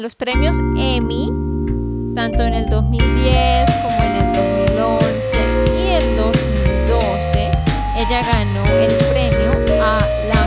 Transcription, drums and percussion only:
3.00 kick loud
3.00 ride medium
3.32 kick medium
3.32 ride medium
3.54 ride soft
3.67 snare loud
3.67 hi-hat pedal medium
3.67 ride medium
3.88 snare soft
3.99 kick medium
3.99 ride soft
4.20 kick medium
4.34 ride medium
4.67 kick medium
4.67 ride medium
5.00 snare loud
5.00 hi-hat pedal soft
5.00 ride medium
5.33 ride medium
5.67 kick medium
5.67 ride medium
6.00 ride medium
6.34 snare loud
6.34 hi-hat pedal soft
6.34 ride medium
6.55 snare soft
6.66 kick medium
6.66 ride soft
6.87 ride soft
7.01 ride medium
7.33 kick medium
7.33 ride medium
7.53 kick medium
7.66 snare loud
7.66 hi-hat pedal soft
7.66 ride medium
8.00 ride medium
8.21 snare soft
8.33 kick loud
8.33 ride medium
8.65 kick medium
8.65 ride medium
8.88 snare soft
8.99 snare loud
8.99 hi-hat pedal soft
8.99 ride medium
9.21 snare soft
9.32 kick medium
9.32 ride soft
9.53 kick medium
9.67 ride medium
10.00 kick medium
10.00 ride medium
10.33 snare loud
10.33 hi-hat pedal soft
10.33 ride medium

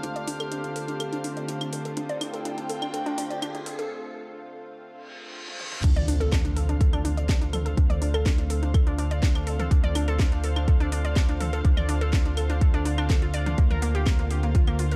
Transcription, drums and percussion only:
0.03 closed hi-hat medium
0.16 closed hi-hat soft
0.28 open hi-hat loud
0.40 closed hi-hat soft
0.40 claves soft
0.52 closed hi-hat medium
0.64 closed hi-hat soft
0.76 open hi-hat loud
0.88 closed hi-hat soft
1.00 closed hi-hat medium
1.00 claves soft
1.13 closed hi-hat soft
1.24 open hi-hat loud
1.37 closed hi-hat soft
1.48 closed hi-hat medium
1.61 closed hi-hat soft
1.61 claves medium
1.73 open hi-hat loud
1.85 closed hi-hat soft
1.97 closed hi-hat medium
2.09 closed hi-hat soft
2.21 open hi-hat loud
2.21 claves medium
2.34 closed hi-hat soft
2.45 closed hi-hat medium
2.58 closed hi-hat soft
2.69 open hi-hat loud
2.82 closed hi-hat soft
2.82 claves medium
2.94 closed hi-hat medium
3.06 closed hi-hat soft
3.18 open hi-hat loud
3.31 closed hi-hat soft
3.42 closed hi-hat medium
3.42 claves medium
3.55 closed hi-hat soft
3.66 open hi-hat loud
3.79 closed hi-hat soft
5.48 high tom medium
5.60 mid tom medium
5.72 mid tom medium
5.84 kick loud
5.84 closed hi-hat medium
5.84 crash loud
5.96 closed hi-hat soft
5.96 mid tom medium
6.08 open hi-hat loud
6.21 closed hi-hat soft
6.32 kick loud
6.32 snare loud
6.32 closed hi-hat medium
6.32 claves medium
6.45 closed hi-hat soft
6.57 open hi-hat loud
6.69 closed hi-hat soft
6.81 kick loud
6.81 closed hi-hat medium
6.93 closed hi-hat soft
6.93 claves soft
7.05 open hi-hat loud
7.17 closed hi-hat soft
7.29 kick loud
7.29 snare loud
7.29 closed hi-hat medium
7.42 closed hi-hat soft
7.53 open hi-hat loud
7.53 mid tom medium
7.53 claves medium
7.66 closed hi-hat soft
7.77 kick loud
7.77 closed hi-hat medium
7.90 closed hi-hat soft
7.90 mid tom medium
8.02 open hi-hat loud
8.14 closed hi-hat soft
8.14 claves soft
8.26 kick loud
8.26 snare loud
8.26 closed hi-hat medium
8.38 closed hi-hat soft
8.50 open hi-hat loud
8.63 closed hi-hat soft
8.74 kick loud
8.74 closed hi-hat medium
8.74 claves medium
8.87 closed hi-hat soft
8.98 open hi-hat loud
9.11 closed hi-hat soft
9.23 kick loud
9.23 snare loud
9.23 closed hi-hat medium
9.35 closed hi-hat soft
9.35 claves medium
9.47 open hi-hat loud
9.60 closed hi-hat soft
9.60 mid tom medium
9.71 kick loud
9.71 closed hi-hat medium
9.84 closed hi-hat soft
9.84 mid tom medium
9.95 open hi-hat loud
9.95 claves medium
10.08 closed hi-hat soft
10.19 kick loud
10.19 snare loud
10.19 closed hi-hat medium
10.32 closed hi-hat soft
10.44 open hi-hat loud
10.56 closed hi-hat soft
10.56 claves medium
10.68 kick loud
10.68 closed hi-hat medium
10.80 closed hi-hat soft
10.92 open hi-hat loud
11.05 closed hi-hat soft
11.16 kick loud
11.16 snare loud
11.16 closed hi-hat medium
11.16 claves medium
11.29 closed hi-hat soft
11.41 open hi-hat loud
11.41 mid tom medium
11.53 closed hi-hat soft
11.65 kick loud
11.65 closed hi-hat medium
11.77 closed hi-hat soft
11.77 mid tom medium
11.77 claves medium
11.89 open hi-hat loud
12.01 closed hi-hat soft
12.13 kick loud
12.13 snare loud
12.13 closed hi-hat medium
12.25 closed hi-hat soft
12.37 open hi-hat loud
12.37 claves medium
12.50 closed hi-hat soft
12.61 kick loud
12.61 closed hi-hat medium
12.74 closed hi-hat soft
12.85 open hi-hat loud
12.98 closed hi-hat soft
12.98 claves medium
13.10 kick loud
13.10 snare loud
13.10 closed hi-hat medium
13.22 closed hi-hat soft
13.34 open hi-hat loud
13.46 closed hi-hat soft
13.46 mid tom medium
13.58 kick loud
13.58 closed hi-hat medium
13.71 closed hi-hat soft
13.71 mid tom medium
13.82 open hi-hat loud
13.95 closed hi-hat soft
14.06 kick loud
14.06 snare loud
14.06 closed hi-hat medium
14.06 claves medium
14.19 closed hi-hat soft
14.31 open hi-hat loud
14.43 closed hi-hat soft
14.55 kick loud
14.55 closed hi-hat medium
14.67 closed hi-hat soft
14.67 claves medium
14.79 open hi-hat loud
14.91 closed hi-hat soft

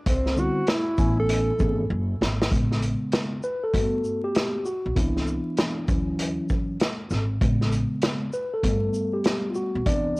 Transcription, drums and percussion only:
0.06 kick loud
0.06 closed hi-hat medium
0.26 snare soft
0.37 shaker medium
0.67 snare loud
0.67 closed hi-hat medium
0.98 kick loud
0.98 closed hi-hat medium
0.98 shaker medium
1.29 closed hi-hat medium
1.59 kick medium
1.59 shaker soft
2.22 snare medium
2.42 snare medium
2.51 kick loud
2.51 closed hi-hat medium
2.72 snare soft
2.82 closed hi-hat medium
2.82 shaker soft
3.12 snare loud
3.12 closed hi-hat medium
3.43 shaker medium
3.74 kick medium
3.74 closed hi-hat medium
4.04 shaker soft
4.35 snare loud
4.35 closed hi-hat medium
4.65 shaker medium
4.96 kick loud
4.96 closed hi-hat medium
5.17 snare soft
5.27 shaker medium
5.57 snare loud
5.57 closed hi-hat medium
5.88 kick loud
5.88 closed hi-hat medium
5.88 shaker medium
6.19 closed hi-hat medium
6.49 kick medium
6.49 shaker soft
6.80 snare loud
6.80 closed hi-hat medium
7.10 snare soft
7.10 shaker medium
7.41 kick loud
7.41 closed hi-hat medium
7.61 snare soft
7.72 closed hi-hat medium
7.72 shaker soft
8.02 snare loud
8.02 closed hi-hat medium
8.33 shaker soft
8.63 kick medium
8.63 closed hi-hat medium
8.94 shaker soft
9.24 snare loud
9.24 closed hi-hat medium
9.55 shaker soft
9.86 kick loud
9.86 closed hi-hat medium

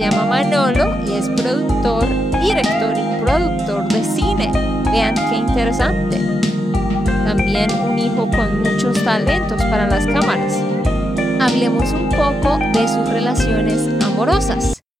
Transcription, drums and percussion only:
0.11 snare loud
0.11 ride medium
0.11 tambourine medium
0.43 ride soft
0.75 kick loud
0.75 ride medium
1.07 ride medium
1.38 snare loud
1.38 ride medium
1.38 tambourine medium
1.69 kick loud
1.69 ride soft
2.01 kick loud
2.01 ride medium
2.32 kick medium
2.32 ride soft
2.64 snare loud
2.64 ride medium
2.64 tambourine medium
2.95 ride soft
3.27 kick loud
3.27 ride medium
3.59 ride medium
3.90 snare loud
3.90 ride medium
3.90 tambourine medium
4.22 kick loud
4.22 ride soft
4.53 kick loud
4.53 ride medium
4.85 kick medium
4.85 ride soft
5.16 snare loud
5.16 ride medium
5.16 tambourine medium
5.48 kick loud
5.48 ride soft
5.80 kick loud
5.80 ride medium
6.12 ride medium
6.43 snare loud
6.43 ride medium
6.43 tambourine medium
6.74 kick loud
6.74 ride soft
7.06 kick loud
7.06 ride medium
7.38 kick medium
7.38 ride soft
7.69 snare loud
7.69 ride medium
7.69 tambourine medium
8.01 ride soft
8.32 kick loud
8.32 ride medium
8.65 ride medium
8.95 snare loud
8.95 ride medium
8.95 tambourine medium
9.27 kick loud
9.27 ride soft
9.59 kick loud
9.59 ride medium
9.90 kick loud
9.90 ride soft
10.22 snare loud
10.22 ride medium
10.22 tambourine medium
10.53 ride soft
10.85 kick loud
10.85 ride medium
11.17 ride medium
11.48 snare loud
11.48 ride medium
11.48 tambourine medium
11.79 kick loud
11.79 ride soft
12.11 kick medium
12.11 ride medium
12.43 kick loud
12.43 ride soft
12.74 snare loud
12.74 ride medium
12.74 tambourine medium
13.06 ride soft
13.37 kick loud
13.37 ride medium
13.70 ride medium
14.01 snare loud
14.01 ride medium
14.01 tambourine medium
14.32 kick loud
14.32 ride soft
14.64 kick loud
14.64 ride medium

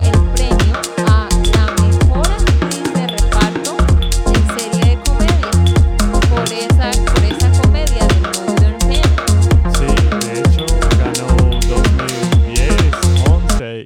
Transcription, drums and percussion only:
0.04 maracas medium
0.14 kick loud
0.14 maracas soft
0.37 closed hi-hat medium
0.37 maracas medium
0.51 maracas soft
0.60 kick loud
0.60 snare medium
0.60 claves medium
0.60 maracas soft
0.74 percussion blips medium
0.83 closed hi-hat medium
0.83 maracas medium
0.98 maracas medium
1.07 kick loud
1.07 maracas soft
1.31 closed hi-hat medium
1.31 maracas medium
1.44 claves medium
1.44 maracas medium
1.54 kick loud
1.54 snare medium
1.54 maracas soft
1.68 percussion blips medium
1.77 closed hi-hat medium
1.77 maracas medium
1.92 maracas medium
2.01 kick loud
2.01 maracas soft
2.24 closed hi-hat medium
2.24 claves medium
2.24 percussion blips soft
2.24 maracas medium
2.38 maracas soft
2.48 kick loud
2.48 snare medium
2.48 maracas soft
2.62 percussion blips medium
2.71 closed hi-hat medium
2.71 maracas loud
2.85 closed hi-hat soft
2.85 percussion blips medium
2.85 maracas medium
2.95 maracas soft
3.09 claves medium
3.18 closed hi-hat medium
3.18 maracas medium
3.32 percussion blips medium
3.32 maracas soft
3.41 snare medium
3.41 maracas soft
3.56 percussion blips medium
3.65 closed hi-hat medium
3.65 maracas medium
3.79 percussion blips medium
3.79 maracas medium
3.88 kick loud
3.88 maracas soft
4.02 claves medium
4.12 closed hi-hat medium
4.12 maracas medium
4.26 maracas medium
4.35 kick loud
4.35 snare medium
4.35 maracas soft
4.49 percussion blips medium
4.59 closed hi-hat medium
4.59 maracas medium
4.72 maracas medium
4.82 kick loud
4.82 claves medium
4.82 maracas soft
5.05 closed hi-hat medium
5.05 maracas loud
5.20 maracas medium
5.29 kick loud
5.29 snare loud
5.29 maracas soft
5.43 percussion blips medium
5.53 closed hi-hat medium
5.53 maracas loud
5.67 claves medium
5.67 maracas soft
5.76 kick loud
5.76 maracas soft
5.99 closed hi-hat loud
5.99 percussion blips medium
5.99 maracas loud
6.14 maracas medium
6.23 kick loud
6.23 snare loud
6.23 maracas soft
6.37 percussion blips medium
6.46 closed hi-hat loud
6.46 claves medium
6.46 maracas loud
6.60 maracas medium
6.70 kick loud
6.70 maracas soft
6.93 closed hi-hat medium
6.93 maracas loud
7.07 percussion blips medium
7.07 maracas medium
7.17 kick loud
7.17 snare loud
7.17 maracas soft
7.31 percussion blips medium
7.31 claves medium
7.40 closed hi-hat loud
7.40 maracas loud
7.54 maracas medium
7.63 kick loud
7.63 maracas soft
7.87 closed hi-hat loud
7.87 maracas medium
8.01 maracas medium
8.10 kick loud
8.10 snare medium
8.10 claves medium
8.10 maracas soft
8.24 percussion blips medium
8.34 closed hi-hat loud
8.34 maracas loud
8.48 maracas medium
8.57 kick loud
8.57 maracas soft
8.80 closed hi-hat medium
8.80 maracas loud
8.94 claves medium
8.94 maracas medium
9.04 kick loud
9.04 snare loud
9.04 maracas soft
9.18 percussion blips medium
9.28 closed hi-hat loud
9.28 maracas medium
9.42 maracas medium
9.51 kick loud
9.51 maracas soft
9.74 closed hi-hat loud
9.74 claves medium
9.74 percussion blips medium
9.74 maracas medium
9.88 maracas medium
9.98 kick loud
9.98 snare medium
9.98 maracas soft
10.12 percussion blips medium
10.21 closed hi-hat loud
10.21 maracas medium
10.35 maracas medium
10.45 kick loud
10.45 maracas soft
10.59 claves medium
10.68 closed hi-hat medium
10.68 maracas loud
10.82 percussion blips medium
10.82 maracas medium
10.92 kick loud
10.92 snare medium
10.92 maracas soft
11.05 percussion blips medium
11.15 closed hi-hat loud
11.15 maracas loud
11.28 maracas medium
11.39 kick loud
11.39 maracas soft
11.52 claves medium
11.62 closed hi-hat loud
11.62 ride medium
11.62 maracas medium
11.77 maracas medium
11.85 kick loud
11.85 snare medium
11.85 maracas soft
11.99 percussion blips medium
12.08 closed hi-hat medium
12.08 ride medium
12.08 maracas loud
12.23 maracas medium
12.32 kick loud
12.32 claves medium
12.32 maracas soft
12.56 closed hi-hat medium
12.56 ride medium
12.56 maracas medium
12.70 maracas medium
12.79 kick loud
12.79 snare medium
12.79 maracas soft
12.93 percussion blips medium
13.03 closed hi-hat medium
13.03 ride medium
13.03 maracas loud
13.16 claves medium
13.16 maracas soft
13.26 kick loud
13.26 maracas soft
13.49 closed hi-hat loud
13.49 ride medium
13.49 percussion blips medium
13.49 maracas medium

